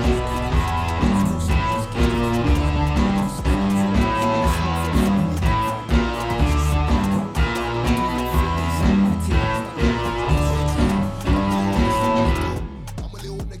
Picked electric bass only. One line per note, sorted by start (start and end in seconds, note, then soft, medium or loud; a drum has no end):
0.05 0.50 B1 medium
0.52 0.98 E1 loud
1.02 1.24 G1 loud
1.26 1.49 E1 medium
1.50 1.73 A1 loud
1.74 muted picked electric bass stroke soft
1.99 2.44 A#1 loud
2.47 2.93 D2 loud
3.20 muted picked electric bass stroke soft
3.45 3.91 G1 loud
3.95 4.40 A1 loud
4.44 4.89 E1 loud
4.94 5.16 G1 loud
5.17 5.40 E1 medium
5.42 5.65 A1 loud
5.66 muted picked electric bass stroke soft
5.90 6.36 A#1 loud
6.40 6.85 D2 loud
7.11 muted picked electric bass stroke soft
7.37 7.82 A#1 medium
7.86 8.31 B1 loud
8.35 8.80 E1 loud
8.83 9.06 G1 loud
9.08 9.31 E1 medium
9.31 9.55 A1 loud
9.56 muted picked electric bass stroke soft
9.81 10.27 A#1 loud
10.29 10.75 D2 loud
10.78 11.01 G1 loud
11.03 muted picked electric bass stroke soft
11.27 11.73 G1 medium
11.76 12.21 A1 loud
12.26 12.48 E1 loud